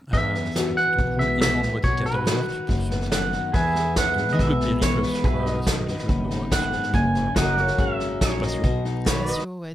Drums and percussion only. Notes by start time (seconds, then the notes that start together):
0.13 kick, snare
0.35 snare
0.45 snare
0.56 snare, hi-hat pedal
0.78 snare
0.99 kick, snare
1.20 snare
1.41 snare, hi-hat pedal
1.63 snare
1.84 kick, snare
2.06 snare
2.27 snare, hi-hat pedal
2.48 snare
2.69 kick, snare
2.91 snare
3.01 snare
3.12 snare, hi-hat pedal
3.33 snare
3.54 kick, snare
3.75 snare
3.96 kick, snare, hi-hat pedal
4.18 snare
4.28 snare
4.39 kick, snare
4.61 snare
4.82 kick, snare, hi-hat pedal
5.03 snare
5.14 snare
5.24 kick, snare
5.46 snare
5.67 kick, snare, hi-hat pedal
5.88 snare
5.99 snare
6.09 kick, snare
6.31 snare
6.52 kick, snare, hi-hat pedal
6.73 snare
6.83 snare
6.94 kick, snare
7.15 snare
7.36 kick, snare, hi-hat pedal
7.57 snare
7.67 snare
7.78 kick, snare
8.00 snare
8.21 kick, snare, hi-hat pedal
8.43 snare
8.53 snare
8.64 kick, snare
8.85 snare
9.06 kick, snare, hi-hat pedal
9.28 snare
9.38 snare